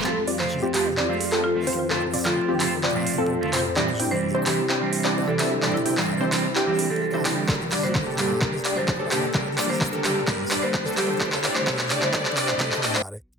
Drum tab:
HH |--o---o---o---o-|--o---o---o---o-|--o---o---o---o-|--o---o---o---o-|
CP |x--x--x-x--x----|x--x--x-x-----x-|x-----x-x--x--x-|x--x--x-x-----x-|
BD |----------------|----------------|----------------|----------------|

HH |--o---o---o---o-|--o---o---o---o-|--o---o---o---o-|
CP |x-x-x-x-x-x-x-x-|x-x-x-x-x-x-x-x-|xxxxxxxxxxxxxxxx|
BD |o---o---o---o---|o---o---o---o---|o---o---o---o---|